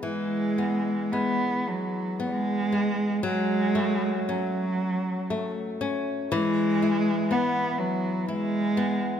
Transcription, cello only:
X:1
M:3/4
L:1/8
Q:1/4=58
K:E
V:1 name="Cello" clef=bass
G,2 B, F, G,2 | G,2 F,3 z | G,2 B, F, G,2 |]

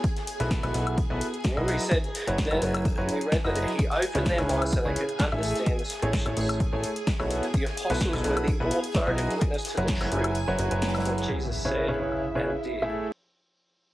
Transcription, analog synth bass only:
X:1
M:4/4
L:1/16
Q:"Swing 16ths" 1/4=128
K:C#m
V:1 name="Analog synth bass" clef=bass
z3 B,,,2 B,,, B,,,3 B,,, z3 B,,,2 z | z3 F,,,2 F,,, F,,,3 F,,, z3 F,,,2 z | z3 C,,2 C,, C,,3 C,, z3 A,,,2 z | z3 A,,,2 A,,, A,,,3 A,,, z3 B,,,2 z |
z3 B,,,2 B,,, B,,,3 B,,, z3 B,,,2 z | z3 F,,,2 F,,, F,,,3 F,,, F,,, F,,,4- F,,, | z16 |]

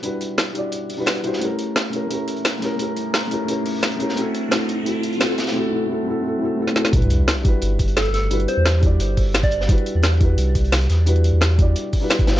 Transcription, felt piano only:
X:1
M:4/4
L:1/16
Q:1/4=174
K:Ador
V:1 name="Felt piano"
[G,DEFB] z4 z [G,DEFd]4- [G,DEFd] [G,DEFB]3 [G,DEFc]2 | [A,^CEG_B]6 [A,CEGB]2 [A,CEGB]6 [A,CEGB]2 | [A,^CEG_B]6 [A,CEGB]2 [A,CEGB]6 [A,CEGB]2 | [A,CEFA]4 [A,CEFA]4 [A,CEFA]4 [A,CEFA]4 |
[A,CEFA]2 [A,CEFA]2 [A,CEFA]2 [A,CEFA]2 [A,CEFA]2 [A,CEFA]2 [A,CEFA]2 [A,CEFA]2 | [G,DEFB]6 [G,DEFB]8- [G,DEFB]2 | [G,DEFB] z4 z [G,DEFd]8- [G,DEFd]2 | [G,DEFB]6 [G,DEFB]8- [G,DEFB]2 |
[G,DEFB] z4 z [G,DEFd]4- [G,DEFd] [G,DEFB]3 [G,DEFc]2 |]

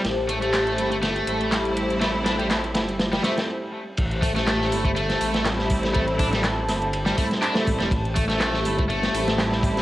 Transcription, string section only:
X:1
M:4/4
L:1/16
Q:"Swing 16ths" 1/4=122
K:Am
V:1 name="String section"
z6 [G,A,CE] z3 [G,A,CE]6- | [G,A,CE]6 [G,A,CE] z3 [G,A,CE]2 z4 | z6 [G,A,CE] z3 [G,A,CE]6- | [G,A,CE]6 [G,A,CE] z3 [G,A,CE]2 z [G,A,CE]2 z |
z6 [G,A,CE] z3 [G,A,CE]6 |]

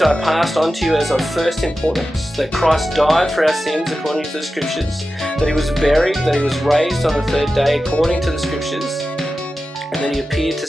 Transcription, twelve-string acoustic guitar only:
X:1
M:7/4
L:1/8
Q:1/4=158
K:A
V:1 name="Twelve-string acoustic guitar"
F2 E F G G2 E E C B, C2 F | E C E2 C E F F C2 E C G E | F2 E F G G2 E E C B, D2 F | E D F2 D E F F C2 E D A F |]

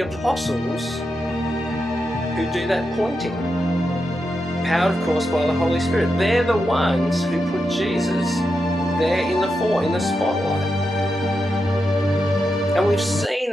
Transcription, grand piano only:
X:1
M:4/4
L:1/8
Q:1/4=72
K:Eblyd
V:1 name="Grand piano"
E,, B,, [Ge] B, E,, B,, [Ge] B, | F,, C, [Fe] A, F,, C, [Fe] A, | F,, F, [Fd] B, F,, F, [Fd] B, | G,, D, [Bd] B, G,, D, [Bd] B, |]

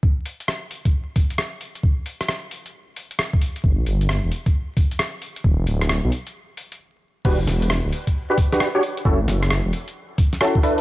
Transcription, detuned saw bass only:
X:1
M:4/4
L:1/16
Q:"Swing 16ths" 1/4=133
K:Edor
V:1 name="Detuned saw bass" clef=bass
z16 | z16 | G,,, B,,, G,,,3 E,,, z8 z2 | D,,, F,,, D,,,3 B,,, z8 z2 |
E,,, G,,, E,,,3 D,,, z8 z2 | F,,, A,,, F,,,3 E,,, z8 z2 |]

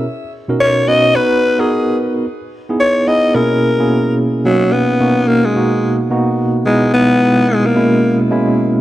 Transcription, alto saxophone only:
X:1
M:4/4
L:1/16
Q:"Swing 16ths" 1/4=109
K:B
V:1 name="Alto saxophone"
z4 c2 d2 B3 G3 z2 | z4 c2 d2 A6 z2 | F,2 B,4 A, G,4 z4 z | G,2 B,4 G, A,4 z4 z |]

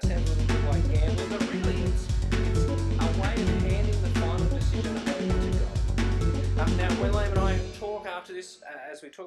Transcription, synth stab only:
X:1
M:4/4
L:1/16
Q:"Swing 16ths" 1/4=131
K:F#m
V:1 name="Synth stab"
z4 [A,EF]6 [A,EG] z3 [A,EF] z | z4 [A,EF]6 [A,EG] z3 [A,EF] z | z4 [A,EF]6 [A,EG] z3 [A,EF] z | z4 [A,EF]6 z [A,EF] z4 |
[A,EF]2 z12 z2 |]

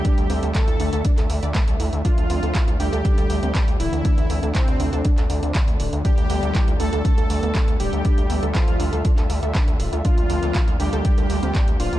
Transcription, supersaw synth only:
X:1
M:4/4
L:1/8
Q:1/4=120
K:Dm
V:1 name="Supersaw synth"
G2 A2 z4 | F3 G4 E- | E2 C2 z4 | G3 A4 G- |
G2 F2 z4 | F3 G4 F |]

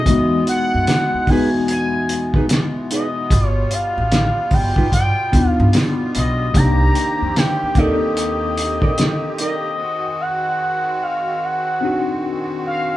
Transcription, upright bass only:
X:1
M:4/4
L:1/16
Q:"Swing 16ths" 1/4=74
K:Cdor
V:1 name="Upright bass" clef=bass
=E,,2 z ^F,, z2 E,,4- E,, z4 z | G,,,2 z A,,,2 z G,,, G,,2 z E,, G,, z2 =B,,,2 | C,,2 z F,, z2 E,,4- E,, z4 z | z16 |]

